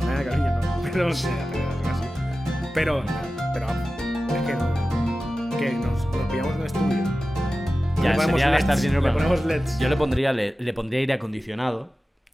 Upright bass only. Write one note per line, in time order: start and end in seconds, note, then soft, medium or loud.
0.00 0.14 C2 medium
0.32 0.75 F1 medium
0.92 1.36 C2 medium
1.54 1.98 F1 loud
2.15 2.59 C2 medium
2.76 3.20 F1 medium
3.37 3.81 C2 medium
3.98 4.42 A#1 medium
4.59 5.04 F1 medium
5.21 5.65 A#1 medium
5.82 6.26 F1 medium
6.44 6.88 F1 loud
7.05 7.49 C2 medium
7.67 8.10 F1 loud
8.27 8.71 C2 medium
8.88 9.32 F1 medium
9.49 9.93 C2 medium
10.10 10.18 F1 medium